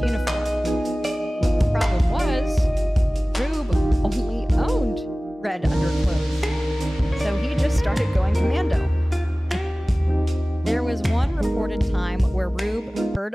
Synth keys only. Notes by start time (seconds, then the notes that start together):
Already playing: F3 B3 D#4 G#4
0.64 F3 B3 D#4 G#4
1.41 F3 B3 D#4 F4
2.17 F3 D#4 F4 G4
3.71 F3 D#4 F4 G4
4.48 F3 A#3 D#4 F4
5.63 D#3 C4 D4 A4
5.74 A#4
6.79 D#3 C4 D4 A#4
6.98 D#3 C4 D4 A#4
7.56 D#3 C4 D4 A#4
8.33 F3 C4 D#4 F#4
8.44 G4
10.06 F3 C4 D#4 G4
10.64 F3 C4 D#4 F4
11.41 G#3 B3 D#4 A#4
12.95 G#3 B3 D#4 F4